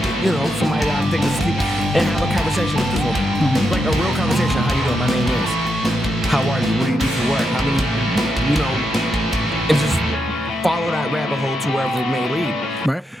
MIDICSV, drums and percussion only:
0, 0, Header, 1, 2, 480
1, 0, Start_track
1, 0, Tempo, 387597
1, 1004, Time_signature, 4, 2, 24, 8
1, 15927, End_track
2, 0, Start_track
2, 0, Title_t, "Drums"
2, 48, Note_on_c, 9, 36, 108
2, 70, Note_on_c, 9, 38, 61
2, 171, Note_off_c, 9, 36, 0
2, 194, Note_off_c, 9, 38, 0
2, 306, Note_on_c, 9, 38, 69
2, 430, Note_off_c, 9, 38, 0
2, 550, Note_on_c, 9, 38, 93
2, 674, Note_off_c, 9, 38, 0
2, 787, Note_on_c, 9, 38, 81
2, 911, Note_off_c, 9, 38, 0
2, 1015, Note_on_c, 9, 36, 109
2, 1024, Note_on_c, 9, 49, 80
2, 1139, Note_off_c, 9, 36, 0
2, 1148, Note_off_c, 9, 49, 0
2, 1264, Note_on_c, 9, 49, 60
2, 1387, Note_off_c, 9, 49, 0
2, 1510, Note_on_c, 9, 49, 97
2, 1517, Note_on_c, 9, 38, 126
2, 1634, Note_off_c, 9, 49, 0
2, 1641, Note_off_c, 9, 38, 0
2, 1744, Note_on_c, 9, 36, 82
2, 1755, Note_on_c, 9, 49, 57
2, 1868, Note_off_c, 9, 36, 0
2, 1879, Note_off_c, 9, 49, 0
2, 1984, Note_on_c, 9, 36, 114
2, 1995, Note_on_c, 9, 49, 92
2, 2108, Note_off_c, 9, 36, 0
2, 2119, Note_off_c, 9, 49, 0
2, 2242, Note_on_c, 9, 49, 68
2, 2366, Note_off_c, 9, 49, 0
2, 2468, Note_on_c, 9, 49, 90
2, 2475, Note_on_c, 9, 38, 116
2, 2591, Note_off_c, 9, 49, 0
2, 2599, Note_off_c, 9, 38, 0
2, 2702, Note_on_c, 9, 36, 77
2, 2703, Note_on_c, 9, 49, 56
2, 2826, Note_off_c, 9, 36, 0
2, 2827, Note_off_c, 9, 49, 0
2, 2945, Note_on_c, 9, 36, 122
2, 2945, Note_on_c, 9, 49, 81
2, 3069, Note_off_c, 9, 36, 0
2, 3069, Note_off_c, 9, 49, 0
2, 3197, Note_on_c, 9, 49, 58
2, 3321, Note_off_c, 9, 49, 0
2, 3436, Note_on_c, 9, 49, 88
2, 3444, Note_on_c, 9, 38, 121
2, 3560, Note_off_c, 9, 49, 0
2, 3567, Note_off_c, 9, 38, 0
2, 3669, Note_on_c, 9, 36, 80
2, 3673, Note_on_c, 9, 49, 61
2, 3793, Note_off_c, 9, 36, 0
2, 3797, Note_off_c, 9, 49, 0
2, 3906, Note_on_c, 9, 36, 112
2, 3909, Note_on_c, 9, 49, 75
2, 4030, Note_off_c, 9, 36, 0
2, 4033, Note_off_c, 9, 49, 0
2, 4150, Note_on_c, 9, 49, 60
2, 4274, Note_off_c, 9, 49, 0
2, 4396, Note_on_c, 9, 49, 88
2, 4403, Note_on_c, 9, 38, 121
2, 4520, Note_off_c, 9, 49, 0
2, 4527, Note_off_c, 9, 38, 0
2, 4621, Note_on_c, 9, 49, 54
2, 4623, Note_on_c, 9, 36, 92
2, 4745, Note_off_c, 9, 49, 0
2, 4747, Note_off_c, 9, 36, 0
2, 4863, Note_on_c, 9, 36, 113
2, 4866, Note_on_c, 9, 49, 89
2, 4987, Note_off_c, 9, 36, 0
2, 4990, Note_off_c, 9, 49, 0
2, 5115, Note_on_c, 9, 49, 62
2, 5238, Note_off_c, 9, 49, 0
2, 5332, Note_on_c, 9, 49, 98
2, 5340, Note_on_c, 9, 38, 122
2, 5456, Note_off_c, 9, 49, 0
2, 5463, Note_off_c, 9, 38, 0
2, 5574, Note_on_c, 9, 49, 58
2, 5576, Note_on_c, 9, 36, 87
2, 5698, Note_off_c, 9, 49, 0
2, 5700, Note_off_c, 9, 36, 0
2, 5816, Note_on_c, 9, 36, 108
2, 5818, Note_on_c, 9, 49, 80
2, 5940, Note_off_c, 9, 36, 0
2, 5942, Note_off_c, 9, 49, 0
2, 6046, Note_on_c, 9, 49, 63
2, 6169, Note_off_c, 9, 49, 0
2, 6290, Note_on_c, 9, 49, 89
2, 6298, Note_on_c, 9, 38, 126
2, 6414, Note_off_c, 9, 49, 0
2, 6421, Note_off_c, 9, 38, 0
2, 6531, Note_on_c, 9, 49, 59
2, 6532, Note_on_c, 9, 36, 102
2, 6655, Note_off_c, 9, 36, 0
2, 6655, Note_off_c, 9, 49, 0
2, 6765, Note_on_c, 9, 49, 81
2, 6889, Note_off_c, 9, 49, 0
2, 7014, Note_on_c, 9, 49, 63
2, 7138, Note_off_c, 9, 49, 0
2, 7242, Note_on_c, 9, 49, 83
2, 7249, Note_on_c, 9, 38, 117
2, 7366, Note_off_c, 9, 49, 0
2, 7373, Note_off_c, 9, 38, 0
2, 7477, Note_on_c, 9, 49, 60
2, 7486, Note_on_c, 9, 36, 80
2, 7601, Note_off_c, 9, 49, 0
2, 7609, Note_off_c, 9, 36, 0
2, 7721, Note_on_c, 9, 49, 81
2, 7727, Note_on_c, 9, 36, 124
2, 7845, Note_off_c, 9, 49, 0
2, 7851, Note_off_c, 9, 36, 0
2, 7954, Note_on_c, 9, 49, 61
2, 8078, Note_off_c, 9, 49, 0
2, 8200, Note_on_c, 9, 38, 75
2, 8324, Note_off_c, 9, 38, 0
2, 8429, Note_on_c, 9, 38, 95
2, 8553, Note_off_c, 9, 38, 0
2, 8673, Note_on_c, 9, 49, 62
2, 8673, Note_on_c, 9, 57, 113
2, 8681, Note_on_c, 9, 36, 111
2, 8797, Note_off_c, 9, 49, 0
2, 8797, Note_off_c, 9, 57, 0
2, 8805, Note_off_c, 9, 36, 0
2, 9148, Note_on_c, 9, 49, 74
2, 9155, Note_on_c, 9, 38, 119
2, 9271, Note_off_c, 9, 49, 0
2, 9279, Note_off_c, 9, 38, 0
2, 9400, Note_on_c, 9, 36, 83
2, 9524, Note_off_c, 9, 36, 0
2, 9639, Note_on_c, 9, 49, 66
2, 9643, Note_on_c, 9, 36, 119
2, 9763, Note_off_c, 9, 49, 0
2, 9767, Note_off_c, 9, 36, 0
2, 10118, Note_on_c, 9, 49, 73
2, 10126, Note_on_c, 9, 38, 125
2, 10242, Note_off_c, 9, 49, 0
2, 10250, Note_off_c, 9, 38, 0
2, 10360, Note_on_c, 9, 36, 77
2, 10484, Note_off_c, 9, 36, 0
2, 10599, Note_on_c, 9, 36, 106
2, 10604, Note_on_c, 9, 49, 64
2, 10723, Note_off_c, 9, 36, 0
2, 10728, Note_off_c, 9, 49, 0
2, 11071, Note_on_c, 9, 49, 65
2, 11078, Note_on_c, 9, 38, 124
2, 11194, Note_off_c, 9, 49, 0
2, 11202, Note_off_c, 9, 38, 0
2, 11316, Note_on_c, 9, 36, 78
2, 11440, Note_off_c, 9, 36, 0
2, 11545, Note_on_c, 9, 49, 61
2, 11554, Note_on_c, 9, 36, 113
2, 11669, Note_off_c, 9, 49, 0
2, 11678, Note_off_c, 9, 36, 0
2, 12047, Note_on_c, 9, 38, 77
2, 12170, Note_off_c, 9, 38, 0
2, 12273, Note_on_c, 9, 43, 99
2, 12397, Note_off_c, 9, 43, 0
2, 15927, End_track
0, 0, End_of_file